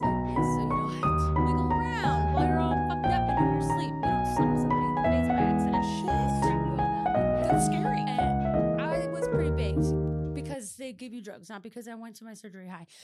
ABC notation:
X:1
M:3/4
L:1/16
Q:1/4=175
K:B
V:1 name="Grand piano"
a4 b4 c'4 | d'4 b4 a4 | g4 f4 g4 | [K:G#m] =g3 ^g a4 a4 |
g4 a4 b3 g | e3 f g4 a4 | g4 a4 g3 f | d3 e f4 g4 |
f3 e d4 c3 B | A12 |]
V:2 name="Grand piano" clef=bass
B,,,4 [D,B,F]8 | D,,4 [D,B,F]8 | D,,4 [D,B,F]8 | [K:G#m] A,,,4 [D,C=G]8 |
B,,,4 [D,B,G]8 | E,,4 [E,G,G]8 | C,,4 [E,G,G]8 | B,,,4 [D,G,G]8 |
C,,4 [E,A,G]8 | D,,4 [D,A,=G]8 |]